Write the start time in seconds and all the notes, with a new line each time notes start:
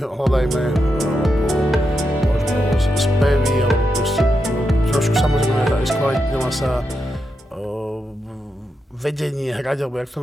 0.26 D2 F#3, kick
0.51 A3 B3, shaker
0.71 E4
0.76 E4, kick
1.00 F#3, shaker
1.16 A4
1.25 A4, kick
1.49 F#4, shaker
1.74 D4, kick, cross-stick
1.98 F#3, shaker
2.22 G1 D4, kick
2.47 B3, shaker
2.72 D5, kick
2.96 G3, shaker
3.22 B4, kick
3.46 B4, shaker
3.70 G4, kick, cross-stick
3.95 G3, shaker
4.18 A1 E3 G3 G4 E5, kick
4.44 A3 A4, shaker
4.57 D4
4.69 E4 A4, kick
4.93 G3 G4, shaker
5.09 G4
5.16 A4 F#5, kick
5.42 G4 A4, shaker
5.66 C4 G4, kick, cross-stick
5.90 G3 A4 E5, shaker
6.15 C2 E4 A4 E5, kick
6.40 C4 G4, shaker
6.64 A4 E5, kick
6.90 G3 A4, shaker
7.14 G4 C5, kick
7.38 G4 A4, shaker
7.64 E4 A4, kick, cross-stick
7.88 G4 C5, shaker
8.01 A5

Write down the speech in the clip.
hľadajme, alebo možno spevy, alebo proste trošku samozrejme aj skvalitnila sa vedenie hrať, alebo jak to